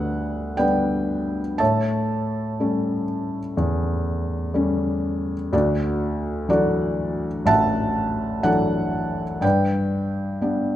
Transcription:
felt piano
Already playing: D2 G2 G3 B3 D4 G4 B4 D5 F#5
0.57 G3 B3 D4 B4 D5 G5
1.58 A2 C#5 E5 A5
2.60 G3 A3 C#4
3.57 E2
4.54 G3 A3 C#4
5.53 D2 F#4 A4 D5
6.49 E3 F#3 D4 F#4 A4 D5
7.46 A1 E5 F#5 A5
8.43 E3 F#3 D4 A4 F#5
9.41 G2 B4 D5 G5
10.41 G3 B3 D4

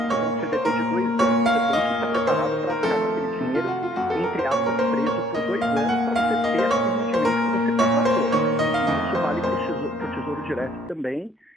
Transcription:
grand piano
Already playing: A#2 A#3 D#4 D#5 F5
0.10 A#2 C#5
0.39 A#3
0.53 C5
0.65 A#2 A#4
0.93 A#3
1.19 A#2 A#3 F4 C#5
1.46 A#3 F5
1.73 A#2 D#5
2.01 A#3
2.14 C#5
2.27 D#3 A#3 D#4 C5
2.56 D#4
2.70 A#4
2.83 F3 A3 C4 A4
3.40 C3
3.55 F4
3.68 F#4
3.83 F4
3.96 F2 F#4
4.10 A4
4.23 A#4
4.39 C5
4.51 A#2 A#3 C#4 C#5
4.66 A#4
4.79 A#3 C5
5.06 A#2 C#5
5.35 A#3 D#5
5.61 A#2 F5
5.76 G#5
5.89 A#3 F#5
6.16 A#2 A#3 D#4 F5
6.44 A#3 D#5
6.58 C5
6.71 A#2 C#5
6.99 A#3
7.14 C5
7.25 A#2 A#4
7.53 A#3
7.79 A#2 A#3 F4 C#5
8.05 A#3 C5
8.32 D#3 A#3 D#4 C#5
8.59 D#4 D#5
8.74 F5
8.87 F2 A3 C4 D#5
9.15 F3 C5
9.44 A#2 A#3 C#4 C5
10.01 F2 A#4
10.59 A#1

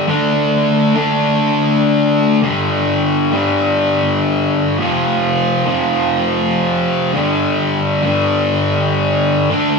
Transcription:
distorted electric guitar
0.07 D3 A3 D4
0.95 D3 A3 D4
2.42 G2 D3 G3
3.31 G2 D3 G3
4.78 F2 C3 F3
5.66 F2 C3 F3
7.13 G2 D3 G3
8.02 G2 D3 G3
9.50 D3 A3 D4

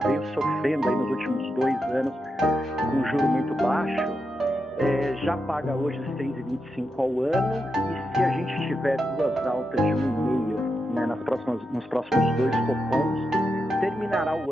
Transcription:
felt piano
0.01 G#2 C5 D#5 G#5
0.41 D#3 C6
0.83 G#3 D#5 A#5
1.26 C4
1.61 G5
1.82 F5
2.39 D#2 A#4 D#5 G5
2.78 A5
2.82 A#2
3.19 D#3 G5
3.59 G3 F5
3.98 D#5
4.40 D5
4.79 C2 E4 G4 C5
5.22 G2
5.64 C3
6.06 E3
7.33 C2 E5 G5
7.74 G2 A5
8.15 C3 G5
8.57 E3
8.98 E5
9.19 D5
9.36 E5
9.77 G#1 G#2 C5 G#5
10.17 D#3
10.57 C4
10.97 D#4
12.12 D#1 D#2 A#4 G5
12.53 A#2 A5
12.92 D#3 A#5
13.32 G3 A5
13.70 G5
14.13 D#5

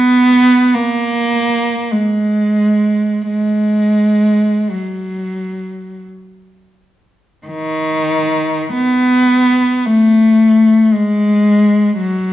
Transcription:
cello
Already playing: B3
0.74 A#3
1.92 G#3
3.27 G#3
4.70 F#3
7.47 D#3
8.73 B3
9.86 A3
10.93 G#3
11.98 F#3

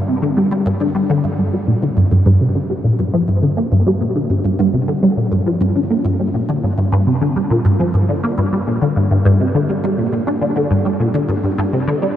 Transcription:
synth arpeggio sound
0.08 C3
0.22 D3
0.37 G3
0.51 G3
0.66 G2
0.80 D3
0.95 G3
1.10 D3
1.24 G2
1.39 G2
1.53 G3
1.68 A#2
1.83 D3
1.97 G2
2.12 G2
2.26 G2
2.41 C3
2.55 D3
2.70 G3
2.84 A#2
2.99 G2
3.14 F3
3.28 G2
3.43 D3
3.57 A#3
3.72 G2
3.86 G3
4.01 A#2
4.15 D3
4.30 G2
4.45 G2
4.59 G2
4.74 C3
4.88 D3
5.03 G3
5.17 A#2
5.32 G2
5.46 F3
5.61 G2
5.76 D3
5.90 A#3
6.05 G2
6.20 G3
6.34 A#2
6.49 D3
6.64 G2
6.78 G2
6.92 G2
7.07 C3
7.21 D3
7.36 G3
7.51 A#2
7.65 G2
7.80 F3
7.94 G2
8.09 D3
8.23 A#3
8.38 G2
8.53 G3
8.67 A#2
8.82 D3
8.96 G2
9.11 G2
9.25 G2
9.40 C3
9.55 D3
9.69 G3
9.84 G3
9.98 A#2
10.13 A#2
10.27 D4
10.42 D3
10.56 D3
10.71 G2
10.85 G3
11.00 A#2
11.14 D3
11.29 G2
11.44 G2
11.58 G2
11.73 C3
11.87 D3
12.02 G3

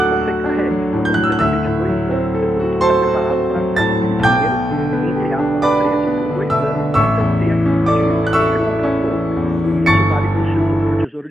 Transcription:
grand piano
Already playing: D2 A2 F#3 D4 F#4 A4 F#5 A5 D6 F#6
0.21 F#4
0.46 D4
0.70 F#3
0.93 A2
1.05 G6
1.14 F#3 F#6
1.24 E6
1.32 F#6
1.39 D2 E5 E6
1.65 A2
1.88 F#3
2.11 C4
2.34 A4
2.60 F#4
2.81 A4 C5 A5 C6
3.07 F#4
3.30 C4
3.55 F#3
3.76 A2 A5 A6
4.01 F#3
4.19 B1
4.23 G5 D6 G6
4.48 B2
4.71 D3
4.93 B3
5.16 G4
5.39 D4
5.62 B4 D5 B5 D6
5.85 D4
6.07 B3
6.30 D3
6.50 B2 E5 E6
6.74 D3
6.94 A1 E5 C#6 E6
7.20 E2
7.42 E3
7.66 C#4
7.86 A4 D5 D6
8.10 E4
8.27 F#6
8.33 A4 E5 C#6 E6
8.58 E4
8.83 C#4
9.11 E3
9.36 E2
9.64 E3
9.86 G1 C#6 A6 C#7
10.11 G2
10.35 E3
10.58 E4
10.79 A4

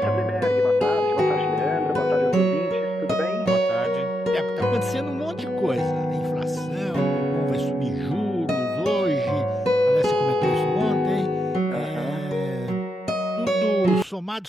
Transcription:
steel-string acoustic guitar
Already playing: F#3 B3 C#5
0.02 G#2
0.42 B4
0.81 G#4
1.18 D#3 F#4
1.57 B3
1.95 B4
2.33 F#3 C#5
2.71 A#4
3.09 D#5
3.46 F#3 C#5
3.84 A#4
4.26 A#4
4.60 G#2 B4
5.38 B3
5.77 D#3
6.57 B4
6.94 C#3 F#3 B3 G#4 C#5
8.11 G#2
8.49 D#5
8.86 C#5
9.27 G#2
9.66 B4
10.04 G#4
10.41 D#3 F#4
10.80 B3
11.18 B3
11.55 F#3
12.31 A#4
12.68 F#3
13.08 D#5
13.47 C#5
13.84 F#3 G#4

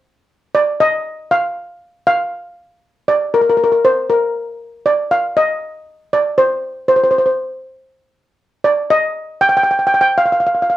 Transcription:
steel pan
0.55 D5
0.80 D#5
1.31 F5
2.07 F5
3.08 D5
3.34 A#4
3.42 A#4
3.50 A#4
3.57 A#4
3.64 A#4
3.72 A#4
3.85 C5
4.10 A#4
4.86 D5
5.11 F5
5.37 D#5
6.13 D5
6.38 C5
6.88 C5
6.96 C5
7.04 C5
7.11 C5
7.18 C5
7.26 C5
8.64 D5
8.90 D#5
9.41 G5
9.49 G5
9.57 G5
9.63 G5
9.71 G5
9.79 G5
9.87 G5
9.94 G5
10.01 G5
10.18 F5
10.26 F5
10.32 F5
10.40 F5
10.47 F5
10.55 F5
10.63 F5
10.70 F5

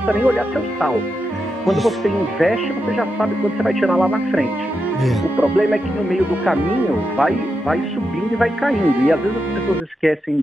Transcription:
cello
Already playing: G3 G4
0.11 G#2 C4 G#4 C5
0.51 G#2 F4 C5
0.93 G#2 C5
1.30 G2 A#3 D#4 C#5
1.68 G2 G4 C#5
1.87 F4
2.06 G2 D#4 C#5
2.27 G4
2.43 G#2 G#3 F4 C5
2.64 C#4
2.81 G#2 D#4 C5
3.20 G#2 C#4 C5
3.59 G#2 C4 C5
3.98 G#2 C5
4.35 G#2 D#4 C5
4.72 F2 G#3 F4 G#4
4.92 D#4
5.09 F2 C#4 G#4
5.45 F2 G#4
5.82 E2 G3 C4 A#4
6.18 E2 E4 A#4
6.39 F4
6.56 E2 G4 A#4
6.76 F4
6.91 F2 G#3 D#4 G#4
7.28 F2 C#4 G#4
7.64 F2 C4 G#4
7.84 G#3
8.01 F2 A#3 G#4
8.38 F2 G#4
8.71 F2 G4 G#4
9.09 C#2 G#3 F4 A#4

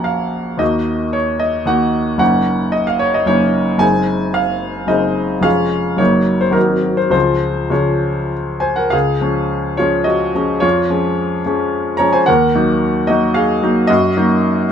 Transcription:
grand piano
Already playing: A#1 A#3 C#4 F#4 F#5 A#5
0.04 F5
0.58 D#2 A#3 D#4 F#4 D#5
1.13 C#5
1.40 D#5
1.66 D#2 A#3 D#4 F#4 F#5
2.18 F#1 A#3 C#4 D#4 F#5
2.72 D#5
2.87 F5
2.99 C#5
3.14 D#5
3.26 F#1 A#3 C#4 D#4 C#5
3.78 F#1 G#3 C4 D#4 G#5
4.34 F5
4.87 F#1 G#3 C4 D#4 D#5
5.41 F1 G#3 C#4 F4 F5
5.97 F#1 F#3 A#3 D#4 C#5
6.41 C5
6.51 G#1 F#3 C4 D#4 A#4
6.97 C5
7.10 C#2 F3 G#3 F4 C5
7.70 C#2 F3 G#3 F4 C#5
8.60 C5 G#5
8.76 A#4 F#5
8.90 C#2 G#4 F5
9.21 F3 G#3 C#4
9.77 F3 G#3 C#4 F4 C#5
10.04 F#4 D#5
10.35 F3 G#3 C#4
10.60 F2 F4 C#5
10.90 F3 G#3 C#4
11.46 F3 G#3 C#4
11.97 F3 G#3 C#4 C#5 A#5
12.13 C5 G#5
12.26 D#2 A#4 F#5
12.55 F#3 A#3 D#4
13.07 F#3 A#3 D#4 F#4 D#5
13.34 G#4 F5
13.63 F#3 A#3 D#4
13.87 F#2 F#4 D#5
14.17 F#3 A#3 D#4

